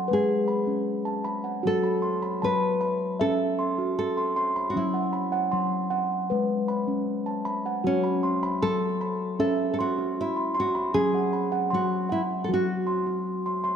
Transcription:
Already playing: A4
0.08 G#3 B4
0.13 G#4
0.48 B5
0.67 C#4
1.05 A5
1.25 B5
1.44 F#5
1.63 F#3 F#4 A4
1.83 B5
2.02 C6
2.22 B5
2.42 F#3 B4 A5
2.81 B5
3.19 C#4 A4 E5
3.59 C6
3.78 F#4
3.99 A4
4.17 C6
4.36 C6
4.56 B5
4.70 C#4 F#4
4.76 F#3 E4
4.94 F#5
5.13 B5
5.32 F#5
5.52 F#3 C6
5.90 F#5
6.30 G#3 B4
6.68 B5
6.87 C#4
7.26 A5
7.45 B5
7.66 F#5
7.84 F#3 C#4 F#4
8.04 B5
8.23 C6
8.43 B5
8.62 F#3 A4 C6
9.01 B5
9.39 C#4 A4 E5
9.74 A4
9.79 F#4 C6
9.98 F#4
10.21 E4
10.37 C6
10.55 C6
10.60 F#4
10.75 B5
10.94 F#3 C#4 G#4
11.15 F#5
11.33 B5
11.52 F#5
11.70 F#3 C6
11.74 F#4
12.09 E4 F#5
12.44 A4
12.48 F#3 F#4
12.54 F#4
12.87 C6
13.06 F#4
13.46 C6
13.64 C6

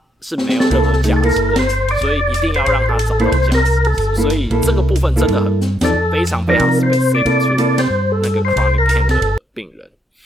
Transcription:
0.38 snare
0.49 snare
0.60 A4, snare
0.70 C2 A#3 E4 A4, kick, ride
0.82 snare
0.93 snare
1.04 A3 D#4 G#4, hi-hat pedal, ride
1.16 A4
1.23 A#3 E4 A4 A#4, ride
1.36 G1, kick, ride
1.56 C5, snare, ride
1.69 hi-hat pedal
1.88 D5, ride
2.01 F1, kick, ride
2.34 hi-hat pedal, ride
2.54 C5, ride
2.66 A1, kick, ride
2.89 A4
2.99 hi-hat pedal, ride
3.19 A#3 E4 A4 C5, ride
3.32 C2, kick, ride
3.52 A#4, snare, ride
3.65 hi-hat pedal
3.85 A4, ride
3.97 G1, kick, ride
4.18 A#3 E4 A4
4.30 hi-hat pedal, ride
4.50 A#1 A#3 E4 A4, ride
4.63 C2, kick, ride
4.96 hi-hat pedal, ride
5.16 A#3 E4 A4
5.28 G2, kick, ride
5.61 snare, hi-hat pedal
5.81 E2 F3 D#4 A4 D5, snare, ride
5.93 F2
6.27 hi-hat pedal, ride
6.47 F3 D#4 A#4 D5
6.60 C3, kick, ride
6.83 C5
6.93 hi-hat pedal, ride
7.15 D5
7.25 C3 A#3 E4 A4, kick, ride
7.58 A#3 E4 A4, hi-hat pedal, ride
7.78 C5, snare, ride
7.90 G2
8.12 A4
8.23 hi-hat pedal, ride
8.45 C5
8.56 C2, kick, ride
8.78 A#4
8.89 hi-hat pedal, ride
9.09 A4, snare, ride
9.21 G1, kick, ride

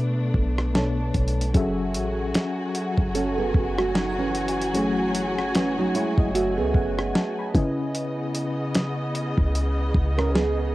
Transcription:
Already playing: B2 A3 B3 D4 A4 B4, downlifter
0.34 B1, kick
0.58 cross-stick
0.75 B2 B3 D4 A4 C#5 A5, snare
1.14 B1, kick, closed hi-hat
1.28 closed hi-hat
1.41 closed hi-hat
1.54 F#1 F#3 C#4 F#4 G#4 A4 E5 G#5, kick, closed hi-hat
1.94 A1, closed hi-hat
2.35 snare, closed hi-hat
2.75 closed hi-hat
2.98 F#1, kick
3.15 C#4 A4, closed hi-hat
3.38 B3 G#4
3.54 F#1, kick
3.78 A3 F#4, cross-stick
3.95 F#3 D#4, snare
4.18 E3 C#4
4.35 closed hi-hat
4.48 closed hi-hat
4.61 closed hi-hat
4.74 F#3 A3 C#4 G#4 C#5, closed hi-hat
5.15 closed hi-hat
5.39 cross-stick
5.55 E3 C#4, snare, closed hi-hat
5.78 F#3 D#4
5.95 G#3 E4 C#5, closed hi-hat
6.18 F#1 D#5, kick
6.35 A3 F#4 E5, closed hi-hat
6.58 C#2 B3 G#4
6.74 F#1 F#5, kick
6.99 cross-stick
7.15 A5, snare
7.39 B5
7.54 C#3 B3 C#4 E4 B4 D#5 G#5, kick, closed hi-hat
7.95 closed hi-hat
8.35 closed hi-hat
8.75 snare, closed hi-hat
9.15 closed hi-hat
9.38 C#2, kick
9.55 closed hi-hat
9.94 C#2, kick
10.18 C#4 A#4, cross-stick
10.35 B3 G#4, snare

